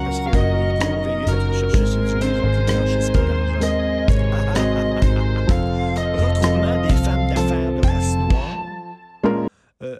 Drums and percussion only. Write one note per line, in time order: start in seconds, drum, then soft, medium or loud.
0.33 kick medium
0.33 closed hi-hat medium
0.81 cross-stick loud
0.81 closed hi-hat medium
1.27 closed hi-hat medium
1.74 kick loud
1.74 closed hi-hat medium
2.21 closed hi-hat medium
2.67 cross-stick medium
2.67 closed hi-hat medium
3.14 kick medium
3.14 closed hi-hat medium
3.61 closed hi-hat medium
4.08 kick medium
4.08 closed hi-hat soft
4.55 cross-stick medium
4.55 closed hi-hat medium
5.02 kick medium
5.02 closed hi-hat medium
5.49 kick loud
5.49 closed hi-hat medium
5.96 closed hi-hat medium
6.42 cross-stick medium
6.42 closed hi-hat medium
6.89 kick medium
6.89 closed hi-hat medium
7.36 closed hi-hat medium
7.83 kick medium
7.83 closed hi-hat medium
8.30 kick medium
8.30 crash medium